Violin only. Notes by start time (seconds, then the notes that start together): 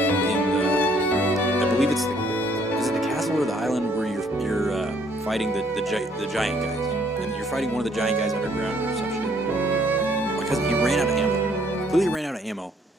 Already playing: E5
0.09 B4
0.34 A4
0.60 A5
0.99 F#5
1.11 E5
1.38 D5
1.63 C#5
1.89 B4
2.15 B4
2.71 A4
5.34 F#5
5.86 E5
6.11 D5
6.38 F#5
6.90 E5
7.16 G#5
7.42 F#5
7.68 E5
7.93 F#5
8.45 E5
8.70 F#5
9.48 E5
10.00 A5
10.51 F#5
11.02 E5
11.52 D5
11.77 F#5
12.02 A5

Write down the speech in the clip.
in the I believe it's the is it the castle or the island where you're you're uh, fighting the the, gi- the giant guys, and you're fighting one of the giant guys underground or some shit because he ran out of ammo. Completely ran out of ammo.